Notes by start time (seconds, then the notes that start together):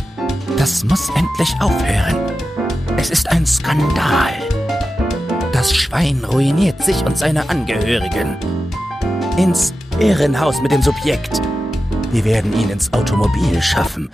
Already playing: G5
0.00 A2
0.17 G3 C4 C#4 F4 A5
0.28 G2, kick, hi-hat pedal, ride
0.39 snare
0.46 G3 C4 C#4 G4, snare, ride
0.59 F2, kick, ride
0.89 D#2 C#6, kick, hi-hat pedal, ride
0.98 C#2, snare
1.08 A1 B5, snare, ride
1.19 D2 C6, kick, ride
1.39 A#5
1.49 C2 A5, kick, hi-hat pedal, ride
1.67 A3 C4 E4 F4 G5, kick, ride
1.79 A#1 F5, kick, snare, ride
1.98 E5, kick
2.08 A1 A3 C4 E4 F4 C#5, kick, hi-hat pedal, ride
2.28 C5, ride
2.39 G1 B4, kick, ride
2.56 A3 B3 D4 F4 G4
2.69 F1, kick, hi-hat pedal, ride
2.87 A3 B3 D4 F4, ride
2.99 A1, kick, snare, ride
3.18 kick
3.30 B1, kick, hi-hat pedal, ride
3.59 C2, kick, ride
3.64 A#5
3.77 G3 A#3 D4 E4, snare
3.81 C6
3.90 E2, kick, hi-hat pedal, ride
3.94 A5
4.00 snare
4.07 G3 C4 C#4 F4, snare, ride
4.12 G#5
4.20 A2 G5, kick, ride
4.39 A#4, snare
4.50 G#2 C#5, kick, hi-hat pedal, ride
4.69 F5, snare, ride
4.80 G2 E5, kick, snare, ride
4.98 A3 B3 D4 F4 D5, kick
5.10 F2 B4, kick, hi-hat pedal, ride
5.28 A3 B3 D4 F4 A4, ride
5.40 E2 B4, kick, ride
5.59 G4
5.70 D2, kick, hi-hat pedal, ride
5.88 muted upright bass stroke
6.01 C2, kick, ride
6.31 A1 G5, kick, hi-hat pedal, ride
6.47 G3 A#3 D4 E4 D#5, ride
6.51 E5
6.61 G1, kick, ride
6.80 G5, snare
6.89 A#1 G3 A#3 D4 E4, kick, hi-hat pedal, ride
7.10 ride
7.21 C2, kick, ride
7.40 snare
7.51 D2 G5, kick, hi-hat pedal, ride
7.60 C2
7.68 A#1 G3 A#3 D4 E4 E5, ride
7.81 E2, kick, ride
8.00 G5, kick
8.10 G2 G3 A#3 D4 E4, kick, hi-hat pedal, ride
8.40 F2 G3 A3 C4 D#4, kick, ride
8.72 A2 C6, kick, hi-hat pedal, ride
8.91 G5
9.01 G2 G3 A3 C4 F4, kick, ride
9.20 A5, snare
9.32 F2, kick, hi-hat pedal, ride
9.49 G3 A#3 D4 E4
9.62 C2, kick, ride
9.81 ride
9.91 E2 G3 A#3 D4 E4, kick, hi-hat pedal, ride
10.11 ride
10.21 D2 G3 A#3 D4 G4, kick, ride
10.42 G5
10.51 C2 A#5, hi-hat pedal
10.71 G#5, snare
10.82 F1 A5, kick, crash
11.02 C5
11.12 A1 D#5, kick, hi-hat pedal, ride
11.30 G3 A3 C4 D#4 A5, ride
11.43 G1, kick, ride
11.73 F1, kick, hi-hat pedal, ride
11.91 G#3 A3 C4 D#4, ride
12.03 F#1, kick, ride
12.33 G#1, kick, hi-hat pedal, ride
12.44 snare
12.51 G#3 A3 C4 D#4, snare, ride
12.63 A1, kick, snare, ride
12.82 kick
12.93 B1 G#3 A3 C4 D4, kick, hi-hat pedal, ride
13.13 B5
13.23 C2 A#5, kick, ride
13.42 D5, snare
13.53 E2 G5, kick, hi-hat pedal, ride
13.73 A#5
13.83 G2 G3 A#3, kick, ride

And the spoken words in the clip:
Das muss endlich aufhören. Es ist ein Skandal. Das Schwein ruiniert sich und seine Angehörigen. Ins Irrenhaus mit dem Subjekt. Wir werden ihn ins Automobil schaffen.